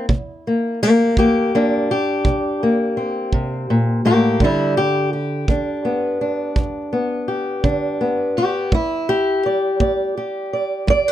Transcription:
Already playing: E4
0.09 C3, kick
0.47 A#3
0.83 A#3 G4
1.17 E3 A#3 G4, kick
1.55 A#3 D4
1.91 G4
2.25 C3, kick
2.63 A#3
2.97 C4
3.33 C3, kick
3.70 A#2
4.05 A2 A#3 G4
4.40 G2 D3 G3, kick
4.45 E4
4.77 G4
5.13 G4
5.48 D3 D4, kick
5.85 B3
6.21 D4
6.56 G2, kick
6.93 B3
7.28 G4
7.64 D3 D4, kick
8.01 B3
8.37 B3 G4
8.72 G3 E4, kick
9.09 G4
9.46 D5
9.80 B3 D5, kick
10.17 G4
10.53 D5
10.87 G3 D5, kick
11.08 B4

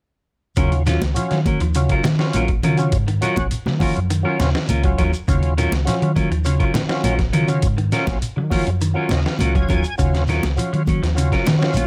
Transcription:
0.56 D#2 C#3 F#3 C#4 F4 A#4, muted clean electric guitar stroke, kick, closed hi-hat, shekere
0.72 muted clean electric guitar stroke, closed hi-hat
0.86 D#3 F#3 C#4 F4, muted clean electric guitar stroke, snare, closed hi-hat, shekere
1.01 C#2, muted clean electric guitar stroke, snare, closed hi-hat, high conga, shekere
1.14 F3 F#3 C#4 F4, closed hi-hat, shekere
1.31 D#3 F#3, muted clean electric guitar stroke, snare, closed hi-hat
1.45 F#3 C#4 A#4, kick, closed hi-hat, high conga, low conga, shekere
1.60 D#2 F3, muted clean electric guitar stroke, closed hi-hat
1.74 C#3 F#3 C#4 F4, muted clean electric guitar stroke, closed hi-hat, shekere
1.89 F#3 C#4 F4 A#4, kick, closed hi-hat
2.04 D#3, muted clean electric guitar stroke, snare, closed hi-hat, high conga, shekere
2.19 D#3 F#3 C#4 F4, snare, shekere
2.33 A#1 F#3 C#4 F4 A#4, closed hi-hat, high conga, shekere
2.48 muted clean electric guitar stroke, kick, closed hi-hat
2.63 C#3 D#3 F#3 C#4 F4 A#4, closed hi-hat, low conga, shekere
2.77 C#3 F#3 C#4 F4, muted clean electric guitar stroke, closed hi-hat, shekere
2.92 G#2, kick, closed hi-hat, shekere
3.08 D#3, muted clean electric guitar stroke, closed hi-hat
3.21 F#3 C#4 F4 F#4 A#4, closed hi-hat, shekere
3.36 A#1, muted clean electric guitar stroke, kick, closed hi-hat, high conga, low conga, shekere
3.51 muted fingered electric bass stroke, closed hi-hat, shekere
3.66 D#3 F#3, muted clean electric guitar stroke, snare, high conga
3.79 F3 F#3 C#4 F4 A#4, muted clean electric guitar stroke, kick, open hi-hat, high conga, low conga, shekere
3.96 F#2, muted clean electric guitar stroke, closed hi-hat
4.10 D#3, muted clean electric guitar stroke, closed hi-hat, shekere
4.23 F#3 C#4 F4 A#4
4.39 D#2 C#3, muted clean electric guitar stroke, snare, closed hi-hat, high conga, shekere
4.54 D#3, snare, shekere
4.68 C#2 C#4 F4 A#4, closed hi-hat, high conga, shekere
4.83 F#3 C#4 F4, muted clean electric guitar stroke, kick, closed hi-hat
4.98 D#2 F#3 C#4 F4 A#4, kick, closed hi-hat, low conga, shekere
5.13 muted clean electric guitar stroke, closed hi-hat, shekere
5.28 D#2 C#3 F#3 C#4 F4, kick, closed hi-hat, shekere
5.43 muted clean electric guitar stroke, closed hi-hat
5.58 D#3 F#3 C#4 F4 A#4, closed hi-hat, shekere
5.72 C#2, snare, closed hi-hat, high conga, shekere
5.85 F3 F#3 C#4 F4, snare, closed hi-hat, shekere
6.02 D#3 F#3, muted clean electric guitar stroke, closed hi-hat
6.16 F#3 C#4 F4 A#4, kick, closed hi-hat, high conga, low conga, shekere
6.31 D#2 F3, muted clean electric guitar stroke, closed hi-hat
6.45 C#3 F#3 C#4 F4, muted clean electric guitar stroke, closed hi-hat, shekere
6.60 F#3 C#4 F4 A#4, kick, closed hi-hat
6.74 D#3, muted clean electric guitar stroke, snare, closed hi-hat, high conga, shekere
6.89 D#3 F#3 C#4 F4, snare, shekere
7.04 A#1 F#3 C#4 F4 A#4, closed hi-hat, high conga, shekere
7.19 muted clean electric guitar stroke, kick, snare, closed hi-hat
7.32 C#3 D#3 F#3 C#4 F4 A#4, closed hi-hat, low conga, shekere
7.48 C#3 F#3 C#4 F4, muted clean electric guitar stroke, closed hi-hat, shekere
7.62 G#2, kick, closed hi-hat, shekere
7.77 D#3, muted clean electric guitar stroke, closed hi-hat
7.92 F#3 C#4 F4 A#4, muted clean electric guitar stroke, snare, closed hi-hat, shekere
8.07 A#1, muted clean electric guitar stroke, kick, snare, closed hi-hat, high conga, shekere
8.22 muted fingered electric bass stroke, closed hi-hat, shekere
8.36 D#3 F#3, muted clean electric guitar stroke
8.50 F3 F#3 C#4 F4 A#4, kick, open hi-hat, high conga, low conga, shekere
8.67 F#2, muted clean electric guitar stroke, closed hi-hat
8.81 D#3, muted clean electric guitar stroke, closed hi-hat, shekere
8.94 F#3 C#4 F4 A#4
9.09 D#2 C#3 D#5, muted clean electric guitar stroke, snare, closed hi-hat, high conga, shekere
9.24 D#3 F5, snare, shekere
9.39 C#2 F#3 C#4 F4 A#4 F#5, closed hi-hat, high conga, shekere
9.54 F#3 C#4 F4 G#5, muted clean electric guitar stroke, kick, closed hi-hat
9.69 D#2 F#3 C#4 F4 A#4, kick, closed hi-hat, low conga, shekere
9.84 muted clean electric guitar stroke, closed hi-hat, shekere
9.98 D#2 C#3 F#3 C#4 F4, kick, closed hi-hat, shekere
10.14 muted clean electric guitar stroke, snare, closed hi-hat
10.28 D#3 F#3 C#4 F4 A#4, snare, closed hi-hat, shekere
10.43 C#2, muted clean electric guitar stroke, snare, closed hi-hat, high conga, shekere
10.56 F3 F#3 C#4 F4, closed hi-hat, shekere
10.73 D#3 F#3, muted clean electric guitar stroke, closed hi-hat
10.87 F#3 C#4, muted clean electric guitar stroke, kick, closed hi-hat, high conga, low conga, shekere
11.03 D#2 F3, muted clean electric guitar stroke, snare, closed hi-hat
11.15 C#3 F#3 C#4 F4, muted clean electric guitar stroke, closed hi-hat, shekere
11.32 F#3 C#4 F4 A#4, kick, snare, closed hi-hat
11.46 D#3, muted clean electric guitar stroke, snare, closed hi-hat, high conga, shekere
11.59 D#3 F#3 C#4 F4, snare, shekere
11.74 A#1 F#3 F4, muted clean electric guitar stroke, closed hi-hat, high conga, shekere

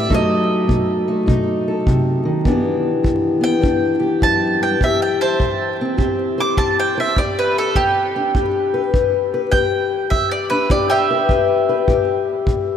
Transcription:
Already playing: E5
0.09 B2 F#3 A3 D#4 A4, kick
0.14 D#5
0.67 B2, kick
1.08 A3
1.26 B2 D#4, kick
1.68 A4
1.87 C3, kick
2.25 D#3
2.45 E2 E3 B3 D4 G4, kick
3.03 E2, kick
3.41 B3 G5
3.61 E2 D4, kick
4.00 G4
4.21 F#2 A5, kick
4.61 G2 G5
4.80 A2 G4 E5, kick
5.02 G5
5.21 C5 A5
5.40 A2, kick
5.81 C4
5.97 A2 G4, kick
6.38 C5 D6
6.57 A2 G4 A5, kick
6.79 G5
6.98 C5 E5
7.16 E2 G4 D5, kick
7.39 B4
7.58 A4
7.76 E2 G4, kick
8.16 D4
8.35 E2 G4, kick
8.74 B4
8.93 E2 G4, kick
9.34 B4
9.52 E2 G4 G5, kick
10.10 E2 E5, kick
10.31 D5
10.50 D4 B4
10.69 E2 G4 D5, kick
10.90 G4 E5
11.11 B4
11.29 E2 G4, kick
11.69 B4
11.88 A2 G4, kick
12.46 A2, kick

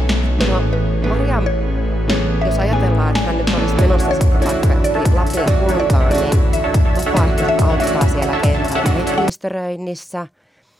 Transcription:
Already playing: B1 E3 B3 C#4 D4 A4 C#5 E5 G#5
0.09 snare
0.39 A1 E3 A3 B3 C#4 G#4 B4, snare
0.43 G#4
0.73 B4
1.02 E3 A3 B3 C#4 B4
1.06 G#4
1.46 C#5
2.08 E3 A3 B3 C#4 C#5, snare
2.12 G#4
2.41 E5
2.71 E3 A3 B3 C#4 G#5
2.75 G#4
2.94 swell
3.15 G#5, snare
3.47 snare
3.56 E3 A3 B3 C#4 A4
3.77 D2 E3 A3 C#4 D4 F#4 A4 C#5 E5 F#5, kick, closed hi-hat
3.81 F#4
4.00 D4 A4 C#5 E5 F#5, closed hi-hat
4.11 C#5
4.21 kick, closed hi-hat
4.32 D4 A4 C#5 E5 F#5
4.40 E3 A3 D4 E4 C#5, closed hi-hat
4.44 F#4, closed hi-hat
4.49 closed hi-hat
4.63 D4 A4 C#5 E5 B5, kick, closed hi-hat
4.84 D5, closed hi-hat
4.95 D4 A4 C#5 E5 A5
5.05 kick, closed hi-hat
5.16 D4 A4 C#5 E5 A5
5.27 closed hi-hat
5.30 closed hi-hat
5.33 D4 A4 C#5 E5 F#5, closed hi-hat
5.46 E3 A3 C#4 D4 F#4 A4 C#5 D5 E5 F#5, kick, closed hi-hat
5.69 D4 A4 C#5 E5 F#5, closed hi-hat
5.80 D5
5.90 kick, closed hi-hat
6.00 D4 A4 C#5 E5 F#5
6.09 E3 A3 D4 E4 F#4 D5, closed hi-hat
6.15 closed hi-hat
6.18 closed hi-hat
6.32 D4 A4 C#5 E5 B5, kick, closed hi-hat
6.53 E5, closed hi-hat
6.64 D4 A4 C#5 E5 A5
6.74 kick, closed hi-hat
6.85 D4 A4 C#5 E5 A5
6.95 closed hi-hat
6.99 closed hi-hat
7.02 D4 A4 C#5 E5 F#5, closed hi-hat
7.14 E3 A3 C#4 D4 A4 C#5 E5 F#5, kick, closed hi-hat
7.19 F#4
7.38 D4 A4 C#5 E5 F#5, closed hi-hat
7.49 E5
7.59 kick, closed hi-hat
7.70 D4 A4 C#5 E5 F#5
7.78 E3 A3 C#4 D4 E5, closed hi-hat
7.82 F#4, closed hi-hat
7.87 closed hi-hat
8.01 D4 A4 C#5 E5 B5, kick, closed hi-hat
8.22 F#5, closed hi-hat
8.33 D4 A4 C#5 E5 A5
8.43 kick, closed hi-hat
8.54 D4 A4 C#5 E5 A5
8.65 closed hi-hat
8.68 closed hi-hat
8.72 D4 A4 C#5 E5 F#5, closed hi-hat
8.84 E3 A3 C#4 D4 A4 C#5 E5 F#5, kick, closed hi-hat
8.88 F#4
9.07 D4 A4 C#5 E5 F#5, closed hi-hat
9.18 F#5

